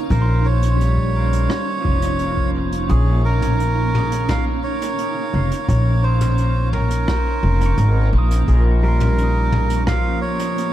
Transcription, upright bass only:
0.10 1.47 A#1 medium
1.85 2.86 F1 medium
2.89 4.26 A#1 loud
5.34 5.49 F1 medium
5.68 7.05 A#1 medium
7.43 7.74 F1 medium
7.78 8.09 G#1 medium
8.13 8.44 A#1 medium
8.48 9.84 A#1 medium

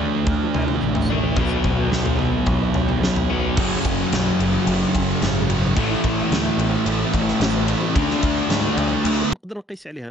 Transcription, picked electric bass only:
0.00 0.23 D2 medium
0.27 0.78 D2 loud
0.82 1.33 A1 medium
1.37 1.63 B1 medium
1.65 1.90 B1 medium
1.91 2.43 B1 medium
2.47 2.73 B1 loud
2.74 3.00 B1 medium
3.02 3.54 B1 medium
3.57 3.74 F#1 medium
3.85 4.01 F#1 medium
4.12 4.29 B1 medium
4.39 4.56 F#1 medium
4.67 4.83 F#1 loud
4.95 5.11 F#1 medium
5.21 5.77 G#1 medium
5.77 5.93 A1 medium
6.04 6.21 A1 medium
6.31 6.48 D2 loud
6.57 6.74 A1 medium
6.86 7.03 A1 loud
7.14 7.30 A1 medium
7.40 7.73 A1 loud
7.95 8.12 D2 medium
8.23 8.39 D2 medium
8.49 8.66 G#2 medium
8.77 8.94 D2 loud
9.04 9.21 D2 loud

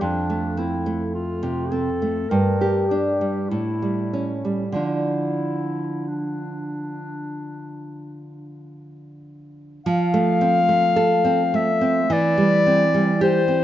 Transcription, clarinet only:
0.03 0.60 D4 medium
0.58 1.14 E4 medium
1.15 1.73 F4 medium
1.71 2.31 A4 medium
2.30 2.87 A#4 medium
2.88 3.51 G4 medium
3.49 4.45 E4 medium
4.77 6.09 E4 medium
6.08 8.60 D4 medium
9.85 11.57 F5 loud
11.56 12.14 E5 loud
12.12 13.22 D5 loud
13.23 13.63 C5 loud

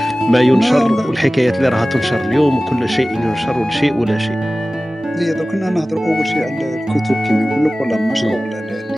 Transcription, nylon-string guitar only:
0.00 1.45 A2 medium
0.00 0.20 D4 medium
0.00 0.10 E4 medium
0.21 0.61 E4 medium
0.45 0.86 C#4 medium
0.70 1.11 C#5 medium
0.98 1.38 E3 medium
1.22 1.48 E4 medium
1.47 3.10 F#2 medium
1.75 2.20 C#3 medium
2.04 2.48 F#4 medium
2.33 2.60 E4 medium
2.61 3.04 F#4 medium
2.88 3.16 A3 medium
3.15 4.05 E2 medium
3.43 3.73 B3 medium
3.74 4.04 B3 medium
3.74 4.04 D4 medium
4.07 6.84 A2 medium
4.42 4.93 E3 soft
4.73 5.24 E4 medium
5.03 5.36 D4 medium
5.35 5.86 E4 soft
5.67 6.16 A3 medium
5.96 6.46 A4 soft
6.29 6.77 E3 medium
6.57 6.87 E4 soft
6.87 8.97 A2 medium
7.09 7.43 A3 medium
7.29 7.64 C#4 medium
7.51 8.15 A4 medium
7.92 8.23 A3 medium
8.10 8.42 C#4 medium
8.29 8.93 A4 soft
8.70 8.97 A3 soft
8.89 8.97 C#4 medium

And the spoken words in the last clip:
ما ينشر والحكايات اللي راها تنشر اليوم وكل شيء ينشر ولا شيء ولا شيء. هي درك كنا نهضروا أول شيء على الكتب كما نقول لك ولا النشر ولا اللي